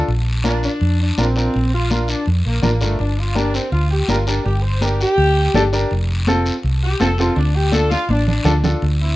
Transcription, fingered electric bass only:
0, 0, Header, 1, 2, 480
1, 0, Start_track
1, 0, Key_signature, -1, "minor"
1, 0, Tempo, 364078
1, 111, Time_signature, 4, 2, 24, 8
1, 12073, End_track
2, 0, Start_track
2, 0, Title_t, "Fingered electric bass"
2, 0, Program_c, 0, 33
2, 109, Note_on_c, 0, 34, 93
2, 878, Note_off_c, 0, 34, 0
2, 1073, Note_on_c, 0, 41, 100
2, 1457, Note_off_c, 0, 41, 0
2, 1559, Note_on_c, 0, 34, 92
2, 1940, Note_off_c, 0, 34, 0
2, 2052, Note_on_c, 0, 34, 85
2, 2812, Note_off_c, 0, 34, 0
2, 2998, Note_on_c, 0, 41, 91
2, 3187, Note_off_c, 0, 41, 0
2, 3241, Note_on_c, 0, 34, 88
2, 3453, Note_off_c, 0, 34, 0
2, 3476, Note_on_c, 0, 33, 70
2, 3690, Note_off_c, 0, 33, 0
2, 3715, Note_on_c, 0, 31, 95
2, 3929, Note_off_c, 0, 31, 0
2, 3951, Note_on_c, 0, 31, 93
2, 4719, Note_off_c, 0, 31, 0
2, 4905, Note_on_c, 0, 38, 94
2, 5291, Note_off_c, 0, 38, 0
2, 5387, Note_on_c, 0, 31, 95
2, 5772, Note_off_c, 0, 31, 0
2, 5875, Note_on_c, 0, 31, 109
2, 6641, Note_off_c, 0, 31, 0
2, 6826, Note_on_c, 0, 38, 106
2, 7211, Note_off_c, 0, 38, 0
2, 7311, Note_on_c, 0, 31, 99
2, 7694, Note_off_c, 0, 31, 0
2, 7798, Note_on_c, 0, 29, 104
2, 8562, Note_off_c, 0, 29, 0
2, 8756, Note_on_c, 0, 36, 88
2, 9137, Note_off_c, 0, 36, 0
2, 9226, Note_on_c, 0, 29, 92
2, 9611, Note_off_c, 0, 29, 0
2, 9711, Note_on_c, 0, 38, 97
2, 10478, Note_off_c, 0, 38, 0
2, 10661, Note_on_c, 0, 33, 92
2, 11048, Note_off_c, 0, 33, 0
2, 11133, Note_on_c, 0, 38, 92
2, 11523, Note_off_c, 0, 38, 0
2, 11634, Note_on_c, 0, 38, 90
2, 12073, Note_off_c, 0, 38, 0
2, 12073, End_track
0, 0, End_of_file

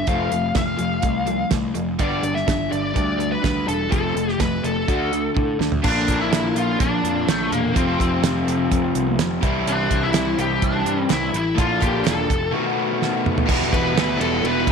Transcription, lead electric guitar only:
0, 0, Header, 1, 2, 480
1, 0, Start_track
1, 0, Tempo, 478469
1, 79, Time_signature, 4, 2, 24, 8
1, 14765, End_track
2, 0, Start_track
2, 0, Title_t, "Lead electric guitar"
2, 0, Program_c, 0, 29
2, 81, Note_on_c, 0, 77, 96
2, 561, Note_off_c, 0, 77, 0
2, 573, Note_on_c, 0, 77, 89
2, 1491, Note_off_c, 0, 77, 0
2, 2014, Note_on_c, 0, 74, 91
2, 2346, Note_off_c, 0, 74, 0
2, 2357, Note_on_c, 0, 76, 115
2, 2724, Note_off_c, 0, 76, 0
2, 2728, Note_on_c, 0, 74, 99
2, 3290, Note_off_c, 0, 74, 0
2, 3327, Note_on_c, 0, 71, 90
2, 3688, Note_off_c, 0, 71, 0
2, 3692, Note_on_c, 0, 69, 67
2, 3922, Note_off_c, 0, 69, 0
2, 3934, Note_on_c, 0, 69, 81
2, 4417, Note_off_c, 0, 69, 0
2, 4421, Note_on_c, 0, 71, 88
2, 4641, Note_off_c, 0, 71, 0
2, 4665, Note_on_c, 0, 69, 72
2, 5581, Note_off_c, 0, 69, 0
2, 5857, Note_on_c, 0, 62, 94
2, 6225, Note_off_c, 0, 62, 0
2, 6229, Note_on_c, 0, 64, 111
2, 6589, Note_off_c, 0, 64, 0
2, 6593, Note_on_c, 0, 65, 97
2, 6820, Note_off_c, 0, 65, 0
2, 6824, Note_on_c, 0, 62, 93
2, 7313, Note_on_c, 0, 57, 78
2, 7315, Note_off_c, 0, 62, 0
2, 7544, Note_off_c, 0, 57, 0
2, 7548, Note_on_c, 0, 58, 93
2, 7781, Note_off_c, 0, 58, 0
2, 7785, Note_on_c, 0, 60, 78
2, 9179, Note_off_c, 0, 60, 0
2, 9709, Note_on_c, 0, 62, 84
2, 10066, Note_on_c, 0, 64, 104
2, 10072, Note_off_c, 0, 62, 0
2, 10427, Note_off_c, 0, 64, 0
2, 10431, Note_on_c, 0, 67, 101
2, 10669, Note_off_c, 0, 67, 0
2, 10669, Note_on_c, 0, 62, 90
2, 11154, Note_off_c, 0, 62, 0
2, 11160, Note_on_c, 0, 64, 81
2, 11392, Note_off_c, 0, 64, 0
2, 11405, Note_on_c, 0, 64, 89
2, 11626, Note_off_c, 0, 64, 0
2, 11630, Note_on_c, 0, 65, 99
2, 11864, Note_off_c, 0, 65, 0
2, 11868, Note_on_c, 0, 67, 102
2, 12105, Note_off_c, 0, 67, 0
2, 12108, Note_on_c, 0, 69, 107
2, 12544, Note_off_c, 0, 69, 0
2, 13778, Note_on_c, 0, 71, 87
2, 14245, Note_off_c, 0, 71, 0
2, 14249, Note_on_c, 0, 69, 84
2, 14490, Note_off_c, 0, 69, 0
2, 14510, Note_on_c, 0, 71, 102
2, 14739, Note_off_c, 0, 71, 0
2, 14765, End_track
0, 0, End_of_file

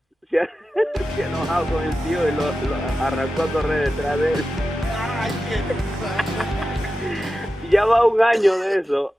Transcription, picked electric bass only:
0, 0, Header, 1, 2, 480
1, 0, Start_track
1, 0, Tempo, 483092
1, 953, Time_signature, 4, 2, 24, 8
1, 8592, End_track
2, 0, Start_track
2, 0, Title_t, "Picked electric bass"
2, 0, Program_c, 0, 34
2, 952, Note_on_c, 0, 29, 89
2, 1158, Note_off_c, 0, 29, 0
2, 1187, Note_on_c, 0, 29, 86
2, 1395, Note_off_c, 0, 29, 0
2, 1433, Note_on_c, 0, 29, 80
2, 1638, Note_off_c, 0, 29, 0
2, 1673, Note_on_c, 0, 29, 83
2, 1878, Note_off_c, 0, 29, 0
2, 1906, Note_on_c, 0, 29, 89
2, 2113, Note_off_c, 0, 29, 0
2, 2150, Note_on_c, 0, 29, 80
2, 2356, Note_off_c, 0, 29, 0
2, 2377, Note_on_c, 0, 29, 83
2, 2589, Note_off_c, 0, 29, 0
2, 2626, Note_on_c, 0, 29, 80
2, 2834, Note_off_c, 0, 29, 0
2, 2869, Note_on_c, 0, 29, 90
2, 3075, Note_off_c, 0, 29, 0
2, 3110, Note_on_c, 0, 29, 89
2, 3316, Note_off_c, 0, 29, 0
2, 3355, Note_on_c, 0, 29, 89
2, 3559, Note_off_c, 0, 29, 0
2, 3585, Note_on_c, 0, 29, 90
2, 3793, Note_off_c, 0, 29, 0
2, 3838, Note_on_c, 0, 29, 93
2, 4041, Note_off_c, 0, 29, 0
2, 4065, Note_on_c, 0, 29, 88
2, 4274, Note_off_c, 0, 29, 0
2, 4297, Note_on_c, 0, 29, 89
2, 4509, Note_off_c, 0, 29, 0
2, 4556, Note_on_c, 0, 29, 89
2, 4760, Note_off_c, 0, 29, 0
2, 4792, Note_on_c, 0, 31, 91
2, 4998, Note_off_c, 0, 31, 0
2, 5028, Note_on_c, 0, 31, 92
2, 5236, Note_off_c, 0, 31, 0
2, 5278, Note_on_c, 0, 31, 82
2, 5482, Note_off_c, 0, 31, 0
2, 5513, Note_on_c, 0, 31, 88
2, 5719, Note_off_c, 0, 31, 0
2, 5752, Note_on_c, 0, 31, 102
2, 5959, Note_off_c, 0, 31, 0
2, 6009, Note_on_c, 0, 31, 81
2, 6209, Note_off_c, 0, 31, 0
2, 6249, Note_on_c, 0, 31, 84
2, 6449, Note_off_c, 0, 31, 0
2, 6474, Note_on_c, 0, 31, 81
2, 6681, Note_off_c, 0, 31, 0
2, 6714, Note_on_c, 0, 31, 88
2, 6921, Note_off_c, 0, 31, 0
2, 6952, Note_on_c, 0, 31, 84
2, 7160, Note_off_c, 0, 31, 0
2, 7186, Note_on_c, 0, 31, 90
2, 7397, Note_off_c, 0, 31, 0
2, 7432, Note_on_c, 0, 31, 86
2, 7640, Note_off_c, 0, 31, 0
2, 7669, Note_on_c, 0, 31, 90
2, 7878, Note_off_c, 0, 31, 0
2, 7907, Note_on_c, 0, 31, 85
2, 8117, Note_off_c, 0, 31, 0
2, 8144, Note_on_c, 0, 31, 83
2, 8355, Note_off_c, 0, 31, 0
2, 8373, Note_on_c, 0, 31, 79
2, 8589, Note_off_c, 0, 31, 0
2, 8592, End_track
0, 0, End_of_file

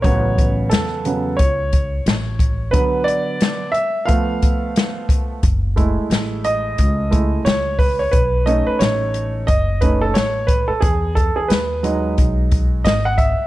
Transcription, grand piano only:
0, 0, Header, 1, 2, 480
1, 0, Start_track
1, 0, Tempo, 674157
1, 26, Time_signature, 4, 2, 24, 8
1, 9584, End_track
2, 0, Start_track
2, 0, Title_t, "Grand piano"
2, 0, Program_c, 0, 0
2, 16, Note_on_c, 0, 73, 91
2, 26, Note_on_c, 0, 49, 53
2, 30, Note_on_c, 0, 54, 54
2, 35, Note_on_c, 0, 59, 60
2, 495, Note_on_c, 0, 69, 73
2, 516, Note_off_c, 0, 73, 0
2, 740, Note_off_c, 0, 49, 0
2, 742, Note_off_c, 0, 54, 0
2, 745, Note_off_c, 0, 59, 0
2, 751, Note_on_c, 0, 49, 49
2, 752, Note_on_c, 0, 54, 44
2, 756, Note_on_c, 0, 59, 51
2, 965, Note_off_c, 0, 49, 0
2, 966, Note_off_c, 0, 54, 0
2, 968, Note_off_c, 0, 59, 0
2, 973, Note_on_c, 0, 73, 88
2, 996, Note_off_c, 0, 69, 0
2, 1911, Note_off_c, 0, 73, 0
2, 1930, Note_on_c, 0, 71, 90
2, 1941, Note_on_c, 0, 50, 54
2, 1947, Note_on_c, 0, 54, 50
2, 1949, Note_on_c, 0, 59, 64
2, 2161, Note_off_c, 0, 71, 0
2, 2165, Note_on_c, 0, 74, 101
2, 2627, Note_off_c, 0, 74, 0
2, 2635, Note_off_c, 0, 50, 0
2, 2638, Note_off_c, 0, 54, 0
2, 2639, Note_off_c, 0, 59, 0
2, 2646, Note_on_c, 0, 76, 98
2, 2887, Note_on_c, 0, 77, 97
2, 2897, Note_on_c, 0, 53, 53
2, 2901, Note_on_c, 0, 57, 54
2, 2904, Note_off_c, 0, 76, 0
2, 2906, Note_on_c, 0, 59, 58
2, 3588, Note_off_c, 0, 77, 0
2, 3833, Note_off_c, 0, 53, 0
2, 3835, Note_off_c, 0, 57, 0
2, 3838, Note_off_c, 0, 59, 0
2, 4102, Note_on_c, 0, 56, 53
2, 4103, Note_on_c, 0, 57, 48
2, 4108, Note_on_c, 0, 64, 58
2, 4589, Note_on_c, 0, 75, 99
2, 5050, Note_off_c, 0, 56, 0
2, 5051, Note_off_c, 0, 57, 0
2, 5054, Note_off_c, 0, 64, 0
2, 5060, Note_on_c, 0, 56, 46
2, 5062, Note_on_c, 0, 57, 47
2, 5065, Note_on_c, 0, 64, 53
2, 5279, Note_off_c, 0, 56, 0
2, 5280, Note_off_c, 0, 57, 0
2, 5282, Note_off_c, 0, 64, 0
2, 5303, Note_on_c, 0, 73, 89
2, 5330, Note_off_c, 0, 75, 0
2, 5528, Note_off_c, 0, 73, 0
2, 5543, Note_on_c, 0, 71, 88
2, 5691, Note_on_c, 0, 73, 81
2, 5697, Note_off_c, 0, 71, 0
2, 5777, Note_on_c, 0, 71, 86
2, 5787, Note_off_c, 0, 73, 0
2, 6005, Note_off_c, 0, 71, 0
2, 6022, Note_on_c, 0, 75, 86
2, 6026, Note_on_c, 0, 57, 57
2, 6030, Note_on_c, 0, 61, 47
2, 6034, Note_on_c, 0, 63, 56
2, 6162, Note_off_c, 0, 75, 0
2, 6170, Note_on_c, 0, 71, 90
2, 6260, Note_on_c, 0, 73, 87
2, 6267, Note_off_c, 0, 71, 0
2, 6718, Note_off_c, 0, 57, 0
2, 6720, Note_off_c, 0, 61, 0
2, 6722, Note_off_c, 0, 63, 0
2, 6743, Note_on_c, 0, 75, 98
2, 6758, Note_off_c, 0, 73, 0
2, 6984, Note_on_c, 0, 71, 77
2, 6989, Note_on_c, 0, 61, 42
2, 6990, Note_on_c, 0, 57, 49
2, 6992, Note_off_c, 0, 75, 0
2, 6993, Note_on_c, 0, 63, 54
2, 7123, Note_off_c, 0, 71, 0
2, 7131, Note_on_c, 0, 69, 84
2, 7204, Note_off_c, 0, 57, 0
2, 7204, Note_off_c, 0, 61, 0
2, 7206, Note_off_c, 0, 63, 0
2, 7220, Note_on_c, 0, 73, 90
2, 7228, Note_off_c, 0, 69, 0
2, 7454, Note_on_c, 0, 71, 83
2, 7470, Note_off_c, 0, 73, 0
2, 7603, Note_on_c, 0, 69, 75
2, 7613, Note_off_c, 0, 71, 0
2, 7693, Note_on_c, 0, 68, 79
2, 7694, Note_off_c, 0, 69, 0
2, 7923, Note_off_c, 0, 68, 0
2, 7941, Note_on_c, 0, 69, 79
2, 8088, Note_on_c, 0, 68, 77
2, 8096, Note_off_c, 0, 69, 0
2, 8176, Note_on_c, 0, 71, 72
2, 8186, Note_off_c, 0, 68, 0
2, 8423, Note_on_c, 0, 54, 55
2, 8427, Note_on_c, 0, 56, 50
2, 8433, Note_on_c, 0, 63, 59
2, 8633, Note_off_c, 0, 71, 0
2, 9116, Note_off_c, 0, 54, 0
2, 9118, Note_off_c, 0, 56, 0
2, 9121, Note_off_c, 0, 63, 0
2, 9146, Note_on_c, 0, 75, 96
2, 9284, Note_off_c, 0, 75, 0
2, 9294, Note_on_c, 0, 78, 97
2, 9382, Note_on_c, 0, 76, 89
2, 9389, Note_off_c, 0, 78, 0
2, 9584, Note_off_c, 0, 76, 0
2, 9584, End_track
0, 0, End_of_file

